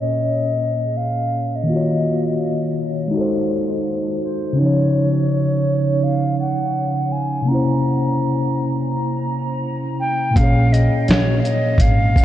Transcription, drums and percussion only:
10.36 kick, closed hi-hat
10.74 closed hi-hat, shaker
11.08 snare, closed hi-hat
11.45 closed hi-hat, shaker
11.78 kick, closed hi-hat
12.16 kick, shaker

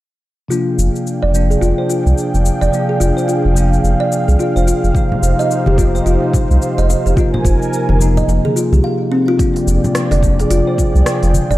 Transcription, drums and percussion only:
0.51 cabasa
0.79 cabasa
0.96 cabasa
1.07 cabasa
1.35 cabasa
1.51 cabasa
1.62 cabasa
1.90 cabasa
2.07 cabasa
2.18 cabasa
2.34 cabasa
2.45 cabasa
2.62 cabasa
2.73 cabasa
3.01 cabasa
3.18 cabasa
3.29 cabasa
3.57 cabasa
3.73 cabasa
3.85 cabasa
4.12 cabasa
4.29 cabasa
4.40 cabasa
4.57 cabasa
4.68 cabasa
4.84 cabasa
4.95 kick, cabasa
5.12 low conga
5.23 cabasa
5.40 cabasa
5.51 cabasa
5.66 high bongo, high conga
5.78 kick, cabasa
5.96 cabasa
6.07 cabasa
6.33 kick, low conga, cabasa
6.51 cabasa
6.62 cabasa
6.79 cabasa
6.90 high bongo, cabasa
7.07 cabasa
7.17 kick, cabasa
7.34 low conga
7.45 kick, cabasa
7.62 cabasa
7.73 cabasa
7.89 high bongo, high conga
8.00 high conga, cabasa
8.17 low conga, cabasa
8.29 high bongo, cabasa
8.45 high conga
8.57 cabasa
8.73 high conga, cabasa
9.39 kick, open hi-hat, cabasa
9.56 open hi-hat, high bongo
9.68 cabasa
9.84 low conga, cabasa
9.95 cross-stick, open hi-hat, cabasa
10.11 open hi-hat, high bongo, high conga
10.23 kick, cabasa
10.39 open hi-hat, high bongo, cabasa
10.50 open hi-hat, cabasa
10.78 kick, cabasa
10.96 cabasa
11.06 cross-stick, open hi-hat, cabasa
11.23 open hi-hat, cabasa
11.34 high conga, cabasa
11.51 low conga, cabasa

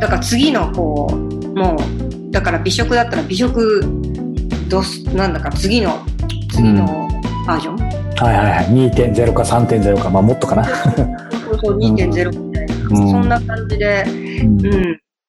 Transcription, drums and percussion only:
0.06 kick, closed hi-hat
0.28 closed hi-hat
0.41 snare, closed hi-hat
0.62 kick, closed hi-hat
0.74 closed hi-hat
0.96 closed hi-hat
1.09 kick, closed hi-hat
1.31 closed hi-hat
1.42 closed hi-hat
1.64 kick, closed hi-hat
1.78 snare, closed hi-hat
1.99 closed hi-hat
2.11 closed hi-hat
2.33 kick, closed hi-hat
2.46 snare, closed hi-hat
2.66 closed hi-hat
2.79 kick, closed hi-hat
3.01 closed hi-hat
3.14 snare, closed hi-hat
3.36 closed hi-hat
3.47 kick, closed hi-hat
3.70 closed hi-hat
3.82 kick, closed hi-hat
4.04 closed hi-hat
4.15 closed hi-hat
4.37 kick, closed hi-hat
4.50 snare, closed hi-hat
4.72 closed hi-hat
4.84 closed hi-hat
5.05 kick, snare, closed hi-hat
5.18 snare, closed hi-hat
5.39 closed hi-hat
5.51 kick, closed hi-hat
5.73 closed hi-hat
5.86 snare, closed hi-hat
6.07 kick, closed hi-hat
6.19 kick, closed hi-hat
6.42 closed hi-hat
6.54 kick, closed hi-hat
6.76 closed hi-hat
6.87 closed hi-hat
7.10 kick, closed hi-hat
7.23 snare, closed hi-hat
7.44 closed hi-hat
7.56 closed hi-hat
7.78 kick, closed hi-hat
7.91 snare, closed hi-hat
8.12 closed hi-hat
8.25 kick, closed hi-hat
8.46 closed hi-hat
8.58 snare, closed hi-hat
8.81 closed hi-hat
8.93 kick, closed hi-hat
9.15 closed hi-hat
9.27 kick, closed hi-hat
9.49 closed hi-hat
9.60 closed hi-hat
9.82 kick, closed hi-hat
9.96 snare, closed hi-hat
10.17 closed hi-hat
10.29 closed hi-hat
10.50 closed hi-hat
10.64 snare, closed hi-hat
10.84 closed hi-hat
10.97 kick, closed hi-hat
11.18 closed hi-hat
11.31 snare, closed hi-hat
11.53 kick, closed hi-hat
11.65 closed hi-hat
11.87 closed hi-hat
11.99 kick, closed hi-hat
12.22 closed hi-hat
12.32 closed hi-hat
12.55 kick, closed hi-hat
12.68 snare, closed hi-hat
12.89 closed hi-hat
13.02 closed hi-hat
13.23 kick, closed hi-hat
13.36 snare, closed hi-hat
13.57 closed hi-hat
13.70 kick, closed hi-hat
13.91 closed hi-hat
14.04 snare, closed hi-hat
14.26 closed hi-hat
14.38 kick, closed hi-hat
14.59 closed hi-hat
14.72 kick, closed hi-hat

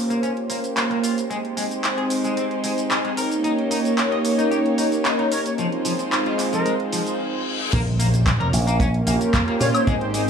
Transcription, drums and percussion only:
0.10 closed hi-hat, shaker
0.23 closed hi-hat, shaker
0.37 closed hi-hat
0.50 open hi-hat, shaker
0.64 closed hi-hat, shaker
0.77 clap, closed hi-hat, shaker
0.91 closed hi-hat
1.04 open hi-hat, shaker
1.18 closed hi-hat, shaker
1.31 closed hi-hat, shaker
1.45 closed hi-hat
1.57 open hi-hat, shaker
1.71 closed hi-hat, shaker
1.84 clap, closed hi-hat, shaker
1.98 closed hi-hat
2.10 open hi-hat, shaker
2.24 closed hi-hat, shaker
2.37 closed hi-hat, shaker
2.51 closed hi-hat
2.64 open hi-hat, shaker
2.78 closed hi-hat, shaker
2.91 clap, closed hi-hat, shaker
3.05 closed hi-hat
3.17 open hi-hat, shaker
3.32 closed hi-hat, shaker
3.44 closed hi-hat, shaker
3.58 closed hi-hat
3.71 open hi-hat, shaker
3.85 closed hi-hat, shaker
3.98 clap, closed hi-hat, shaker
4.12 closed hi-hat
4.25 open hi-hat, shaker
4.39 closed hi-hat, shaker
4.52 closed hi-hat, shaker
4.66 closed hi-hat
4.78 open hi-hat, shaker
4.92 closed hi-hat, shaker
5.05 clap, closed hi-hat, shaker
5.19 closed hi-hat
5.32 open hi-hat, shaker
5.46 closed hi-hat, shaker
5.58 closed hi-hat, shaker
5.72 closed hi-hat
5.85 open hi-hat, shaker
5.99 closed hi-hat, shaker
6.12 clap, closed hi-hat, shaker
6.26 closed hi-hat
6.39 clap, open hi-hat, shaker
6.53 closed hi-hat, shaker
6.66 closed hi-hat, shaker
6.80 closed hi-hat
6.92 open hi-hat, shaker
7.07 closed hi-hat, shaker
7.73 kick, closed hi-hat, crash, shaker
7.87 closed hi-hat
8.00 open hi-hat, shaker
8.14 closed hi-hat, shaker
8.26 kick, clap, closed hi-hat, shaker
8.41 closed hi-hat
8.53 open hi-hat, shaker
8.68 closed hi-hat, shaker
8.80 kick, closed hi-hat, shaker
8.94 closed hi-hat
9.07 open hi-hat, shaker
9.21 closed hi-hat, shaker
9.34 kick, clap, closed hi-hat, shaker
9.48 closed hi-hat
9.61 open hi-hat, shaker
9.75 closed hi-hat, high woodblock, shaker
9.87 kick, closed hi-hat, shaker
10.01 closed hi-hat
10.14 open hi-hat, shaker

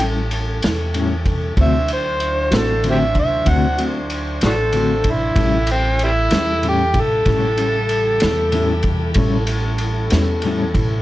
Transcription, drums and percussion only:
0.00 ride
0.31 ride
0.62 snare, ride
0.94 ride
1.25 kick, ride
1.57 kick, ride
1.88 ride
2.20 ride
2.51 snare, ride
2.83 ride
3.15 kick, ride
3.46 kick, ride
3.78 ride
4.10 ride
4.41 snare, ride
4.72 ride
5.04 kick, ride
5.36 kick, ride
5.67 ride
5.99 ride
6.31 snare, ride
6.63 ride
6.94 kick, ride
7.26 kick, snare, ride
7.57 ride
7.89 ride
8.20 snare, ride
8.52 ride
8.83 kick, ride
9.14 kick, ride
9.47 ride
9.78 ride
10.10 snare, ride
10.42 ride
10.74 kick, ride

